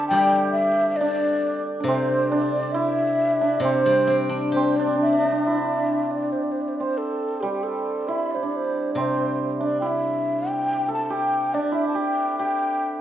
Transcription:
0.00 0.99 D3 medium
0.00 1.61 C4 medium
0.00 1.00 D4 medium
0.00 2.36 E4 loud
0.00 0.13 G4 loud
0.00 2.63 A4 medium
0.08 2.73 G3 medium
0.08 0.51 G5 loud
0.13 3.27 G4 loud
0.52 0.98 E5 loud
0.96 1.64 D5 loud
1.01 1.80 D4 medium
1.80 3.59 C3 medium
1.80 2.31 D4 medium
1.80 2.32 C5 medium
1.88 3.64 C4 medium
2.30 3.41 D4 medium
2.30 2.73 D5 medium
2.72 5.47 E4 medium
2.72 3.63 E5 medium
3.41 4.79 D4 medium
3.60 6.31 C3 medium
3.60 4.23 C5 loud
3.64 4.56 C4 medium
3.86 5.67 G3 medium
4.07 5.88 C4 medium
4.29 6.10 D4 medium
4.52 6.31 G4 medium
4.52 4.78 C5 medium
4.56 6.80 C4 medium
4.77 4.86 D4 medium
4.77 5.00 D5 medium
4.86 4.95 D4 medium
4.95 5.04 D4 medium
5.01 5.12 D4 medium
5.01 5.42 E5 medium
5.13 5.18 D4 medium
5.19 5.25 D4 medium
5.25 5.32 D4 medium
5.32 8.42 D4 medium
5.43 6.13 E5 medium
5.47 8.08 E4 medium
6.11 6.34 D5 medium
6.32 6.45 C5 medium
6.44 6.53 D5 medium
6.52 6.63 C5 medium
6.61 6.70 D5 medium
6.69 6.77 C5 medium
6.75 6.84 D5 medium
6.80 8.97 C4 medium
6.80 6.99 C5 medium
6.98 7.42 A4 medium
7.41 10.94 G3 medium
7.41 7.65 G4 medium
7.63 8.09 A4 medium
8.07 8.35 E4 medium
8.07 8.32 E5 medium
8.31 8.45 C5 medium
8.31 8.36 D5 medium
8.36 9.81 E4 soft
8.43 9.60 D4 medium
8.43 8.46 D5 medium
8.43 8.58 D5 medium
8.56 8.91 C5 medium
8.94 11.52 C3 medium
8.94 12.97 C4 medium
8.94 9.03 D5 medium
9.01 9.37 C5 medium
9.59 11.54 D4 medium
9.59 9.67 E5 medium
9.66 9.78 D5 medium
9.80 11.71 E4 medium
9.80 9.88 G5 medium
9.87 10.50 E5 medium
10.49 10.90 G5 medium
10.88 13.01 A4 medium
10.93 11.06 A5 medium
11.06 11.14 A5 medium
11.10 11.94 G4 medium
11.10 11.56 G5 loud
11.54 13.01 D4 medium
11.54 11.75 D5 medium
11.72 13.01 E4 medium
11.72 11.88 E5 medium
11.88 11.97 A5 medium
11.95 12.39 G4 medium
11.95 12.38 G5 medium
12.39 13.01 G4 medium
12.39 13.01 G5 medium

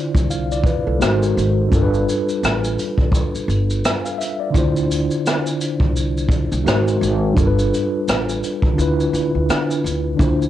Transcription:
0.00 0.96 D3 medium
0.00 0.97 D4 medium
0.00 0.98 E4 medium
0.00 0.99 F4 medium
0.00 1.03 C5 medium
0.15 0.82 C2 medium
0.15 kick loud
0.15 shaker soft
0.30 0.50 F5 medium
0.30 shaker medium
0.52 0.65 D5 medium
0.52 shaker soft
0.64 0.86 B4 medium
0.64 kick loud
0.64 closed hi-hat medium
0.64 shaker soft
0.87 1.00 C2 medium
0.87 1.20 A4 medium
0.99 1.33 G#1 loud
0.99 1.71 G#3 medium
0.99 1.72 D#4 medium
0.99 1.72 F#4 medium
0.99 1.73 A#4 medium
0.99 1.73 C5 medium
0.99 cross-stick loud
0.99 shaker medium
1.23 shaker soft
1.37 1.69 G#1 medium
1.37 closed hi-hat medium
1.37 shaker medium
1.68 4.48 G3 medium
1.68 4.49 D4 medium
1.68 kick loud
1.72 2.04 G1 loud
1.72 4.50 F4 medium
1.72 4.51 A4 medium
1.72 1.82 A#4 medium
1.72 shaker medium
1.83 4.56 B4 medium
1.94 shaker soft
2.09 closed hi-hat medium
2.09 shaker medium
2.29 shaker soft
2.43 2.75 A1 loud
2.43 cross-stick loud
2.43 shaker medium
2.64 shaker medium
2.79 closed hi-hat medium
2.79 shaker soft
2.98 kick loud
3.12 kick loud
3.12 shaker medium
3.34 muted upright bass stroke medium
3.34 shaker soft
3.48 3.80 G1 loud
3.48 closed hi-hat medium
3.48 shaker soft
3.70 shaker soft
3.85 cross-stick loud
3.85 shaker medium
4.05 4.18 F5 medium
4.05 shaker soft
4.18 4.38 E5 medium
4.18 closed hi-hat medium
4.18 shaker medium
4.40 4.73 D5 medium
4.50 6.60 D3 medium
4.50 6.61 D4 medium
4.54 5.07 D2 loud
4.54 6.62 E4 medium
4.54 6.63 F4 medium
4.54 kick loud
4.54 shaker medium
4.58 6.64 C5 medium
4.76 shaker soft
4.91 closed hi-hat medium
4.91 shaker medium
5.11 shaker soft
5.26 cross-stick loud
5.26 shaker medium
5.46 shaker medium
5.61 closed hi-hat medium
5.61 shaker medium
5.80 6.47 C2 medium
5.80 kick loud
5.96 shaker medium
6.17 shaker soft
6.29 kick loud
6.29 closed hi-hat medium
6.29 shaker soft
6.52 6.65 C2 medium
6.52 shaker soft
6.64 6.98 G#1 medium
6.64 7.35 G#3 medium
6.64 7.36 D#4 medium
6.64 7.36 F#4 medium
6.64 7.37 A#4 medium
6.64 shaker medium
6.68 7.37 C5 medium
6.68 cross-stick loud
6.88 shaker soft
7.01 7.33 G#1 loud
7.01 closed hi-hat medium
7.01 shaker medium
7.33 8.73 G3 medium
7.33 8.74 D4 medium
7.33 8.75 F4 medium
7.37 7.69 G1 loud
7.37 8.76 A4 medium
7.37 kick loud
7.37 shaker medium
7.41 7.46 A#4 medium
7.47 8.80 B4 medium
7.59 shaker soft
7.74 closed hi-hat medium
7.74 shaker medium
8.08 8.40 A1 medium
8.08 cross-stick loud
8.08 shaker medium
8.29 shaker medium
8.44 closed hi-hat medium
8.44 shaker soft
8.62 kick medium
8.74 10.14 D3 medium
8.74 10.15 D4 medium
8.78 9.10 D2 loud
8.78 10.16 E4 medium
8.78 10.17 F4 medium
8.78 10.18 B4 medium
8.78 shaker medium
9.00 shaker soft
9.13 9.32 D2 loud
9.13 closed hi-hat medium
9.13 shaker soft
9.35 9.48 D2 medium
9.49 9.81 D3 medium
9.49 cross-stick loud
9.49 shaker medium
9.71 shaker soft
9.84 10.16 D2 medium
9.84 closed hi-hat medium
9.84 shaker medium
10.15 10.49 D3 medium
10.15 10.49 D4 medium
10.19 10.49 D2 loud
10.19 10.49 E4 medium
10.19 10.49 F4 medium
10.19 kick loud
10.19 shaker medium
10.23 10.49 C5 medium
10.42 shaker soft

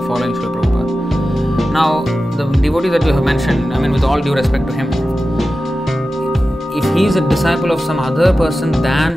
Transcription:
0.00 0.57 F3 medium
0.00 0.58 A#3 medium
0.00 0.58 C4 medium
0.00 0.58 D4 medium
0.00 0.59 G4 loud
0.00 4.40 G4 medium
0.00 4.41 C5 medium
0.00 4.41 A#5 medium
0.00 4.41 D6 medium
0.15 closed hi-hat medium
0.40 closed hi-hat soft
0.62 0.81 A#1 loud
0.62 2.95 F3 medium
0.62 2.96 A#3 medium
0.62 2.96 C4 medium
0.62 2.96 D4 medium
0.62 2.97 G4 loud
0.62 kick loud
0.62 closed hi-hat medium
0.88 closed hi-hat soft
1.11 1.71 G1 medium
1.11 closed hi-hat medium
1.36 closed hi-hat medium
1.58 snare loud
1.58 closed hi-hat medium
1.84 closed hi-hat soft
2.06 2.55 A#2 medium
2.06 closed hi-hat medium
2.31 closed hi-hat soft
2.54 2.71 F2 medium
2.54 kick loud
2.54 closed hi-hat medium
2.79 closed hi-hat medium
3.00 3.19 A#1 medium
3.00 4.38 F3 medium
3.00 4.39 A#3 medium
3.00 4.39 C4 medium
3.00 4.39 D4 medium
3.00 4.40 G4 medium
3.00 kick medium
3.00 closed hi-hat medium
3.27 3.59 A#1 loud
3.27 closed hi-hat soft
3.50 snare loud
3.50 closed hi-hat medium
3.74 3.90 A#1 loud
3.74 closed hi-hat medium
3.97 4.14 D2 medium
3.97 kick medium
3.97 closed hi-hat medium
4.22 closed hi-hat medium
4.43 4.62 C2 loud
4.43 6.76 D#3 medium
4.43 6.77 A#3 medium
4.43 6.77 C4 medium
4.43 6.78 D4 medium
4.43 9.10 G4 medium
4.43 6.78 G4 medium
4.43 9.10 C5 medium
4.43 9.10 A#5 medium
4.43 9.10 D#6 medium
4.43 kick loud
4.43 closed hi-hat medium
4.70 closed hi-hat medium
4.92 5.52 A#1 medium
4.92 closed hi-hat loud
5.17 closed hi-hat soft
5.39 snare loud
5.39 closed hi-hat medium
5.65 closed hi-hat medium
5.87 6.05 C3 medium
5.87 closed hi-hat loud
6.12 closed hi-hat soft
6.35 6.52 C2 medium
6.35 kick loud
6.35 closed hi-hat medium
6.60 closed hi-hat medium
6.81 7.07 G2 loud
6.81 8.20 D#3 medium
6.81 8.20 A#3 medium
6.81 8.20 C4 medium
6.81 8.21 D4 medium
6.81 8.21 G4 loud
6.81 closed hi-hat loud
7.07 muted slap bass stroke soft
7.07 closed hi-hat medium
7.30 7.48 C2 loud
7.30 snare loud
7.30 closed hi-hat medium
7.56 closed hi-hat medium
7.78 closed hi-hat loud
8.03 closed hi-hat medium
8.24 8.43 C2 loud
8.24 9.10 D#3 medium
8.24 9.10 A#3 medium
8.24 9.10 C4 medium
8.24 9.10 D4 medium
8.24 9.10 G4 loud
8.24 kick loud
8.24 closed hi-hat medium
8.51 closed hi-hat medium
8.73 9.10 A#1 loud
8.73 closed hi-hat medium
8.99 closed hi-hat medium

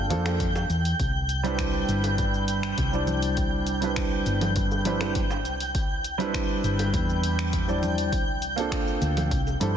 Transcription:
0.00 0.12 G1 medium
0.00 9.76 G5 medium
0.00 9.76 G6 medium
0.10 0.64 F2 medium
0.10 0.22 A#3 medium
0.10 0.22 C4 medium
0.10 0.22 D4 medium
0.10 0.22 F4 medium
0.10 0.23 A4 loud
0.10 open hi-hat medium
0.10 low conga medium
0.10 shaker medium
0.25 0.42 A#3 medium
0.25 0.42 C4 medium
0.25 0.42 D4 medium
0.25 0.43 F4 medium
0.25 0.43 A4 medium
0.25 finger snap medium
0.25 open hi-hat soft
0.25 high bongo medium
0.25 shaker soft
0.40 kick loud
0.40 open hi-hat medium
0.40 shaker soft
0.56 high bongo medium
0.56 shaker soft
0.70 0.93 E2 medium
0.70 open hi-hat soft
0.70 shaker medium
0.85 open hi-hat soft
0.85 shaker soft
1.00 1.83 C2 loud
1.00 kick loud
1.00 open hi-hat medium
1.00 shaker soft
1.29 open hi-hat soft
1.29 shaker medium
1.43 2.89 G3 loud
1.43 2.89 C4 medium
1.43 2.90 D4 medium
1.43 2.90 E4 medium
1.43 2.91 B4 loud
1.43 open hi-hat soft
1.43 shaker soft
1.59 finger snap medium
1.59 kick loud
1.59 open hi-hat medium
1.59 shaker soft
1.88 2.72 G1 medium
1.88 open hi-hat soft
1.88 shaker medium
2.04 open hi-hat soft
2.04 high bongo soft
2.04 shaker soft
2.18 kick loud
2.18 open hi-hat medium
2.18 shaker soft
2.34 shaker soft
2.48 open hi-hat medium
2.48 shaker medium
2.63 finger snap medium
2.63 open hi-hat soft
2.63 shaker soft
2.78 4.21 C2 medium
2.78 kick loud
2.78 open hi-hat medium
2.78 shaker soft
2.92 3.78 G3 medium
2.92 3.78 C4 medium
2.92 3.79 D4 medium
2.92 3.79 E4 medium
2.92 3.80 D5 medium
2.92 shaker soft
3.07 open hi-hat soft
3.07 low conga medium
3.07 shaker medium
3.22 open hi-hat soft
3.22 shaker soft
3.37 kick loud
3.37 open hi-hat medium
3.37 shaker soft
3.67 open hi-hat soft
3.67 shaker medium
3.81 4.82 G3 medium
3.81 4.82 C4 medium
3.81 4.83 D4 medium
3.81 4.83 E4 medium
3.81 4.83 B4 medium
3.81 open hi-hat soft
3.81 shaker soft
3.96 finger snap medium
3.96 kick loud
3.96 open hi-hat medium
3.96 shaker soft
4.26 5.45 G1 medium
4.26 open hi-hat soft
4.26 shaker medium
4.41 open hi-hat soft
4.41 high bongo soft
4.41 low conga medium
4.41 shaker soft
4.56 kick loud
4.56 open hi-hat medium
4.56 shaker soft
4.71 high bongo soft
4.71 shaker soft
4.85 4.97 G3 medium
4.85 4.97 C4 medium
4.85 4.98 D4 medium
4.85 4.98 E4 medium
4.85 4.98 B4 medium
4.85 open hi-hat medium
4.85 low conga medium
4.85 shaker medium
5.00 5.17 G3 medium
5.00 5.17 C4 medium
5.00 5.18 D4 medium
5.00 5.18 E4 medium
5.00 5.18 B4 medium
5.00 finger snap medium
5.00 open hi-hat soft
5.00 high bongo medium
5.00 shaker soft
5.15 kick loud
5.15 open hi-hat medium
5.15 shaker soft
5.31 high bongo medium
5.31 shaker soft
5.45 6.58 C2 medium
5.45 open hi-hat soft
5.45 shaker medium
5.60 open hi-hat soft
5.60 shaker soft
5.75 kick loud
5.75 open hi-hat medium
5.75 shaker soft
6.04 open hi-hat soft
6.04 shaker medium
6.18 7.64 G3 loud
6.18 7.64 C4 medium
6.18 7.65 D4 medium
6.18 7.65 E4 medium
6.18 7.65 B4 loud
6.18 open hi-hat soft
6.18 shaker soft
6.34 finger snap medium
6.34 kick loud
6.34 open hi-hat medium
6.34 shaker soft
6.64 6.95 G1 medium
6.64 open hi-hat soft
6.64 shaker medium
6.79 open hi-hat soft
6.79 high bongo medium
6.79 shaker soft
6.94 8.13 E2 loud
6.94 kick loud
6.94 open hi-hat medium
6.94 shaker soft
7.09 shaker soft
7.24 open hi-hat medium
7.24 shaker medium
7.39 finger snap medium
7.39 open hi-hat soft
7.39 shaker soft
7.53 kick medium
7.53 open hi-hat medium
7.53 shaker soft
7.68 8.10 G3 medium
7.68 8.10 C4 medium
7.68 8.11 D4 medium
7.68 8.11 E4 medium
7.68 8.11 D5 medium
7.68 shaker soft
7.83 open hi-hat soft
7.83 low conga medium
7.83 shaker medium
7.98 open hi-hat soft
7.98 shaker soft
8.12 8.96 C2 loud
8.12 kick loud
8.12 open hi-hat medium
8.12 shaker soft
8.42 open hi-hat soft
8.42 shaker medium
8.56 9.29 A#3 medium
8.56 9.29 C4 medium
8.56 9.30 D4 medium
8.56 9.30 F4 medium
8.56 9.30 A4 medium
8.56 open hi-hat soft
8.56 shaker soft
8.72 finger snap medium
8.72 kick loud
8.72 open hi-hat medium
8.72 shaker soft
8.88 shaker soft
9.02 9.31 D2 medium
9.02 open hi-hat soft
9.02 shaker medium
9.17 open hi-hat soft
9.17 high bongo soft
9.17 low conga medium
9.17 shaker soft
9.31 9.54 C2 medium
9.31 kick loud
9.31 open hi-hat medium
9.31 shaker soft
9.47 high bongo soft
9.47 shaker soft
9.60 9.76 G2 loud
9.60 9.72 G3 medium
9.60 9.73 C4 medium
9.60 9.73 D4 medium
9.60 9.73 E4 medium
9.60 9.73 A4 medium
9.60 open hi-hat medium
9.60 low conga medium
9.60 shaker medium

